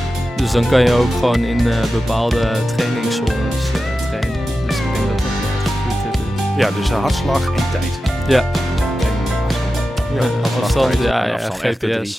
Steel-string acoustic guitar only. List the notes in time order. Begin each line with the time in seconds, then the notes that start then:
Already playing: F3 C4 F4 A4
0.38 F3 C4 F4 A4
0.62 C4 F4 A4
0.88 F3 C4 F4 A4
1.11 C4 F4 A4
1.35 A#2 D3 F3 C4 D4 A#4
1.85 C4 D4 A#4
2.32 F3 C4 D4 A#4
2.56 F3 C4 D4 A#4
2.79 F3 C4 D4 A#4
3.05 F3 C4 D4 A#4
3.27 C3 G3 C4 E4 G4
3.73 G3 C4 E4 G4
4.22 G3 C4 E4 G4
4.48 C4 E4 G4
4.71 G3 C4 E4 G4
4.95 C4 E4 G4
5.19 G2 D3 G3 B3 D4 G4
5.65 G3 B3 D4 G4
6.12 G3 B3 D4 G4
6.36 G3 B3 D4 G4
6.59 G3 B3 D4 G4
6.84 G3 B3 D4 G4
7.07 F3 C4 F4 A4
7.55 F3 C4 F4 A4
8.04 F3 C4 F4 A4
8.27 C4 F4 A4
8.53 F3 C4 F4 A4
8.77 C4 F4 A4
8.99 A#2 D3 F3 C4 D4 A#4
9.48 F3 C4 D4 A#4
9.96 F3 C4 D4 A#4
10.20 F3 C4 D4 A#4
10.43 F3 C4 D4 A#4
10.68 F3 C4 D4 A#4
10.91 C3 G3 C4 E4 G4